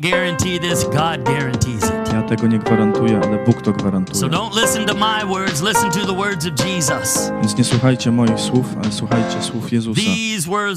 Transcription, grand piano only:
0.12 0.69 C4 medium
0.12 1.29 C5 medium
0.69 1.50 F3 soft
0.69 1.50 G3 soft
0.69 1.50 C4 soft
1.26 1.79 A#3 medium
1.26 1.78 A#4 medium
1.82 2.63 A3 medium
1.82 2.69 A4 medium
2.66 2.92 G3 medium
2.66 3.18 G4 medium
2.93 3.74 E3 soft
2.93 3.75 G3 soft
2.93 3.21 C4 soft
3.21 3.75 C4 medium
3.21 3.74 C5 medium
4.62 6.83 F3 soft
4.62 6.83 G3 soft
4.62 6.58 C4 medium
4.62 5.79 C5 medium
5.75 6.55 A#3 medium
5.75 6.62 A#4 loud
6.59 6.86 C4 medium
6.59 6.86 C5 medium
6.88 7.15 C4 medium
6.88 8.80 C5 medium
7.16 7.96 D#3 soft
7.16 7.96 G#3 soft
7.16 7.96 C4 medium
8.27 8.53 D#3 soft
8.27 8.53 G#3 soft
8.27 8.53 C4 soft
9.11 9.38 F2 medium
9.11 9.37 A3 medium
9.11 9.37 C4 medium
9.11 9.38 F4 medium
9.11 9.38 C5 medium

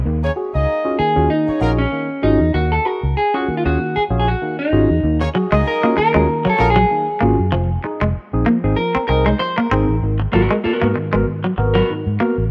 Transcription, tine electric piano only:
0.05 0.21 D#3 medium
0.05 0.21 A#3 medium
0.36 0.52 F#4 medium
0.36 0.52 G#4 medium
0.85 0.97 C#4 medium
0.85 0.97 F4 medium
0.85 0.97 F#4 medium
0.85 0.97 G#4 medium
0.99 1.14 D#3 medium
0.99 1.14 A#3 medium
1.16 1.28 C#4 medium
1.16 1.28 F4 medium
1.16 1.28 F#4 medium
1.16 1.28 G#4 medium
1.30 1.45 D#3 medium
1.30 1.45 A#3 medium
1.60 1.76 C#4 medium
1.60 1.76 F4 medium
1.60 1.76 F#4 medium
1.60 1.76 G#4 medium
1.79 1.84 F#4 soft
1.79 1.84 G#4 soft
1.92 2.08 D#3 medium
1.92 2.08 A#3 medium
2.22 2.38 C#4 medium
2.22 2.39 F4 medium
2.22 2.39 F#4 medium
2.22 2.39 G#4 medium
2.41 2.47 F#4 soft
2.41 2.47 G#4 soft
2.55 2.70 D#3 medium
2.55 2.70 A#3 medium
2.86 3.01 F#4 medium
2.86 3.01 G#4 medium
3.34 3.46 C#4 medium
3.34 3.47 F4 medium
3.34 3.47 F#4 medium
3.34 3.47 G#4 medium
3.48 3.64 D#3 medium
3.48 3.63 A#3 medium
3.65 3.78 C#4 medium
3.65 3.78 F4 medium
3.65 3.78 F#4 medium
3.65 3.78 G#4 medium
3.79 3.94 D#3 medium
3.79 3.95 A#3 medium
4.10 4.26 C#4 medium
4.10 4.26 F4 medium
4.10 4.26 F#4 medium
4.10 4.26 G#4 medium
4.42 4.57 D#3 medium
4.42 4.57 A#3 medium
4.72 4.88 C#4 medium
4.72 4.88 F4 medium
4.72 4.88 F#4 medium
4.72 4.88 G#4 medium
4.90 4.96 G#4 soft
5.04 5.19 D#3 medium
5.04 5.19 A#3 medium
5.34 5.50 F#4 medium
5.34 5.50 G#4 medium
5.84 5.96 C#4 medium
5.84 5.96 F4 medium
5.84 5.96 F#4 medium
5.84 5.96 G#4 medium
5.97 6.13 D#3 soft
5.97 6.13 A#3 medium
6.14 6.27 C#4 medium
6.14 6.27 F4 medium
6.14 6.27 F#4 medium
6.14 6.27 G#4 medium
6.29 6.44 D#3 medium
6.29 6.44 A#3 medium
6.59 6.75 C#4 medium
6.59 6.75 F4 medium
6.59 6.75 F#4 medium
6.59 6.75 G#4 medium
6.77 6.83 F#4 soft
6.77 6.83 G#4 soft
6.91 7.06 D#3 medium
6.91 7.06 A#3 medium
7.22 7.37 C#4 medium
7.22 7.37 F4 medium
7.22 7.37 F#4 medium
7.22 7.38 G#4 medium
7.40 7.45 F#4 soft
7.40 7.45 G#4 soft
7.54 7.69 F3 medium
7.84 8.00 D#4 medium
7.84 8.00 G#4 medium
8.33 8.45 C4 medium
8.33 8.45 D#4 medium
8.33 8.45 G#4 medium
8.47 8.62 F3 medium
8.64 8.76 C4 medium
8.64 8.76 D#4 medium
8.64 8.76 G#4 loud
8.78 8.93 F3 medium
9.09 9.24 C4 medium
9.09 9.24 D#4 medium
9.09 9.24 G#4 loud
9.27 9.32 D#4 soft
9.27 9.32 G#4 soft
9.41 9.56 F3 medium
9.72 9.87 C4 medium
9.72 9.87 D#4 medium
9.72 9.87 G#4 medium
9.89 9.94 G#4 soft
10.03 10.18 G#2 medium
10.03 10.18 D#3 medium
10.34 10.49 F#4 medium
10.34 10.49 A#4 medium
10.82 10.94 B3 medium
10.82 10.94 F#4 medium
10.82 10.94 A#4 medium
10.96 11.11 G#2 medium
10.96 11.11 D#3 medium
11.13 11.25 B3 medium
11.13 11.25 F#4 medium
11.13 11.25 A#4 medium
11.27 11.42 G#2 medium
11.27 11.42 D#3 medium
11.58 11.73 B3 medium
11.58 11.73 F#4 medium
11.58 11.73 A#4 medium
11.76 11.81 F#4 soft
11.76 11.81 A#4 soft
11.90 12.04 G#2 medium
11.90 12.04 D#3 medium
12.21 12.36 B3 medium
12.21 12.36 F#4 medium
12.21 12.36 A#4 medium
12.37 12.43 F#4 soft
12.37 12.43 A#4 soft

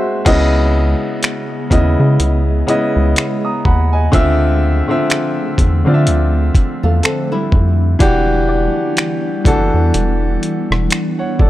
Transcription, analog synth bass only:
0.26 0.95 C#2 loud
1.71 1.96 D#2 loud
2.00 2.18 C#3 loud
2.20 2.63 C#2 medium
2.96 3.15 C#2 medium
3.65 4.09 D#2 medium
4.13 4.82 D2 loud
5.58 5.84 E2 medium
5.87 6.09 D3 loud
6.07 6.51 D2 medium
6.84 7.02 E2 medium
7.52 7.96 F2 loud
8.00 8.69 E1 loud
9.45 9.71 F#1 medium
9.74 9.92 E2 loud
9.94 10.38 E1 medium
10.71 10.89 E1 loud
11.40 11.49 G#1 medium

